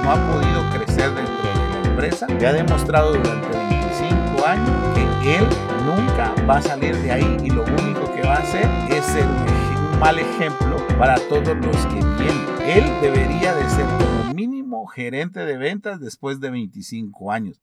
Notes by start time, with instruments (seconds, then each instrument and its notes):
Already playing: tenor saxophone F#4
0.03 slap bass D2, closed hi-hat
0.14 slap bass A1, clav E3 F#3 C4, kick, snare, closed hi-hat
0.29 slap bass G#1, clav F#3 C4, hollow-body jazz guitar E4 F#4 C5, closed hi-hat
0.40 slap bass G1, clav F3 A3 B3, hollow-body jazz guitar F4 A4 B4, tenor saxophone G4, kick, closed hi-hat
0.60 closed hi-hat
0.71 clav G2 D3, tenor saxophone G4, closed hi-hat
0.88 slap bass G1, clav F3 A3 B3, kick, closed hi-hat
0.97 slap bass G2, clav G2 D3, hollow-body jazz guitar F4 A4 B4, tenor saxophone G4, snare, closed hi-hat, tambourine
1.15 clav F3 A3 B3, hollow-body jazz guitar F4 A4 B4, closed hi-hat
1.26 clav A3 B3, muted slap bass stroke, closed hi-hat
1.44 slap bass G2, snare, closed hi-hat
1.54 clav G2 D3, hollow-body jazz guitar F4 A4 B4, kick, closed hi-hat
1.71 hollow-body jazz guitar F4 A4 B4, muted slap bass stroke, closed hi-hat
1.84 slap bass D2, clav F3 A3 B3, kick, closed hi-hat
2.00 clav A3 B3, closed hi-hat
2.11 snare, closed hi-hat, tambourine
2.28 slap bass F2, clav F3 A3 B3, hollow-body jazz guitar F4 A4 B4, closed hi-hat
2.40 slap bass E2, clav G2 D3, snare, closed hi-hat
2.56 slap bass D#2, clav F3 A3 B3, hollow-body jazz guitar F4 A4 D5, closed hi-hat
2.68 slap bass D2, clav E3 F#3 C4, tenor saxophone C4, hollow-body jazz guitar E4 F#4 C5, kick, closed hi-hat
2.86 closed hi-hat
2.96 clav D3, tenor saxophone D4, kick, closed hi-hat
3.13 slap bass D2, clav E3 F#3 C4, closed hi-hat
3.25 slap bass D3, clav D3, hollow-body jazz guitar E4 F#4 C5, snare, closed hi-hat, tambourine
3.42 clav E3 F#3 C4, hollow-body jazz guitar E4 F#4 C5, closed hi-hat
3.52 clav F#3 C4, tenor saxophone F4, muted slap bass stroke, closed hi-hat
3.70 slap bass D3, kick, snare, closed hi-hat
3.81 clav D3, hollow-body jazz guitar E4 F#4 C5, closed hi-hat
3.98 hollow-body jazz guitar E4 F#4 C5, muted slap bass stroke, closed hi-hat
4.10 slap bass A1, clav E3 F#3 C4, kick, closed hi-hat
4.27 clav F#3 C4, closed hi-hat
4.37 clav D3, tenor saxophone F#4, snare, closed hi-hat, tambourine
4.55 slap bass D2, closed hi-hat
4.66 slap bass A1, clav E3 F#3 C4, kick, snare, closed hi-hat
4.83 slap bass G#1, clav F#3 C4, hollow-body jazz guitar E4 F#4 C5, closed hi-hat
4.95 slap bass G1, clav F3 A3 B3, hollow-body jazz guitar F4 A4 B4, tenor saxophone G4, kick, closed hi-hat
5.12 closed hi-hat
5.23 clav G2 D3, tenor saxophone G4, closed hi-hat
5.39 slap bass G1, horn section F3 B3 D4 B4, clav F3 A3 B3, kick, closed hi-hat
5.51 slap bass G2, clav G2 D3, hollow-body jazz guitar F4 A4 B4, tenor saxophone G4, snare, closed hi-hat, tambourine
5.68 horn section F3 B3 D4 B4, clav F3 A3 B3, hollow-body jazz guitar F4 A4 B4, closed hi-hat
5.79 clav A3 B3, muted slap bass stroke, closed hi-hat
5.97 slap bass G2, snare, closed hi-hat
6.07 clav G2 D3, horn section F3 B3 D4 B4, hollow-body jazz guitar F4 A4 B4, kick, closed hi-hat
6.25 hollow-body jazz guitar F4 A4 B4, muted slap bass stroke, closed hi-hat
6.37 slap bass D2, clav F3 A3 B3, kick, closed hi-hat
6.53 horn section F3 B3 D4 B4, clav A3 B3, closed hi-hat
6.64 snare, closed hi-hat, tambourine
6.81 slap bass F2, clav F3 A3 B3, hollow-body jazz guitar F4 A4 B4, closed hi-hat
6.93 slap bass E2, clav G2 D3, snare, open hi-hat
7.09 slap bass D#2, clav F3 A3 B3, hollow-body jazz guitar F4 A4 D5, closed hi-hat
7.21 slap bass D2, clav E3 F#3 C4, tenor saxophone C4, hollow-body jazz guitar E4 F#4 C5, kick, closed hi-hat
7.39 closed hi-hat
7.49 clav D3, tenor saxophone D4, kick, closed hi-hat
7.66 slap bass D2, clav E3 F#3 C4, closed hi-hat
7.78 clav D3, slap bass D3, hollow-body jazz guitar E4 F#4 C5, snare, closed hi-hat, tambourine
7.95 clav E3 F#3 C4, hollow-body jazz guitar E4 F#4 C5, closed hi-hat
8.01 tenor saxophone F#4
8.05 clav F#3 C4, tenor saxophone F4, muted slap bass stroke, closed hi-hat
8.23 slap bass D3, kick, snare, closed hi-hat
8.34 clav D3, hollow-body jazz guitar E4 F#4 C5, closed hi-hat
8.51 hollow-body jazz guitar E4 F#4 C5, muted slap bass stroke, closed hi-hat
8.62 slap bass A1, clav E3 F#3 C4, kick, closed hi-hat
8.79 clav F#3 C4, closed hi-hat
8.90 clav D3, tenor saxophone F#4, snare, closed hi-hat, tambourine
9.08 slap bass D2, closed hi-hat
9.19 slap bass A1, clav E3 F#3 C4, kick, snare, closed hi-hat
9.35 slap bass G#1, clav F#3 C4, hollow-body jazz guitar E4 F#4 C5, closed hi-hat
9.46 slap bass G1, clav F3 A3 B3, hollow-body jazz guitar F4 A4 B4, tenor saxophone G4, kick, closed hi-hat
9.66 closed hi-hat
9.75 clav G2 D3, closed hi-hat
9.92 slap bass G1, clav F3 A3 B3, kick, closed hi-hat
10.03 clav G2 D3, hollow-body jazz guitar F4 A4 B4, tenor saxophone G4, snare, closed hi-hat, tambourine
10.20 clav F3 A3 B3, hollow-body jazz guitar F4 A4 B4, closed hi-hat
10.32 clav A3 B3, closed hi-hat
10.50 snare, closed hi-hat
10.60 clav G2 D3, hollow-body jazz guitar F4 A4 B4, kick, closed hi-hat
10.78 hollow-body jazz guitar F4 A4 B4, muted slap bass stroke, closed hi-hat
10.88 slap bass D2, clav F3 A3 B3, kick, closed hi-hat
11.06 closed hi-hat
11.16 hollow-body jazz guitar F4 A4, snare, closed hi-hat, tambourine
11.20 hollow-body jazz guitar B4
11.34 slap bass D2, clav F3 A3 B3, closed hi-hat
11.45 slap bass E2, clav G2 D3, snare, closed hi-hat
11.62 slap bass D#2, clav F3 A3 B3, closed hi-hat
11.73 slap bass D2, clav E3 F#3 C4, tenor saxophone C4, hollow-body jazz guitar E4 F#4 C5, kick, closed hi-hat
11.90 closed hi-hat
11.96 tenor saxophone F4
12.01 clav D3, tenor saxophone D4, kick, closed hi-hat
12.18 slap bass D2, clav E3 F#3 C4, closed hi-hat
12.29 slap bass D3, clav D3, hollow-body jazz guitar E4 F#4 C5, snare, closed hi-hat, tambourine
12.47 clav E3 F#3 C4, hollow-body jazz guitar E4 F#4 C5, closed hi-hat
12.57 clav F#3 C4, tenor saxophone F4, muted slap bass stroke, closed hi-hat
12.74 slap bass D3, kick, snare, closed hi-hat
12.86 clav D3, hollow-body jazz guitar E4 F#4 C5, closed hi-hat
13.03 hollow-body jazz guitar E4 F#4 C5, muted slap bass stroke, closed hi-hat
13.14 slap bass A1, clav E3 F#3 C4, tenor saxophone F4, kick, closed hi-hat
13.32 clav F#3 C4, closed hi-hat
13.42 clav D3, tenor saxophone F#4, snare, closed hi-hat, tambourine
13.60 slap bass D2, closed hi-hat
13.71 slap bass A1, clav E3 F#3 C4, kick, snare, closed hi-hat
13.88 slap bass G#1, clav F#3 C4, hollow-body jazz guitar E4 F#4 C5, closed hi-hat
13.99 slap bass G1, clav F3 A3 B3, horn section F3 B3 D4 B4, hollow-body jazz guitar F4 A4 B4, tenor saxophone G4, kick, snare, crash
14.28 tenor saxophone F4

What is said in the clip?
no ha podido crecer dentro de la empresa, te ha demostrado durante 25 años que él nunca va a salir de ahí y lo único que va a hacer es ser un, un mal ejemplo para todos los que vienen. Él debería de ser como mínimo gerente de ventas después de 25 años.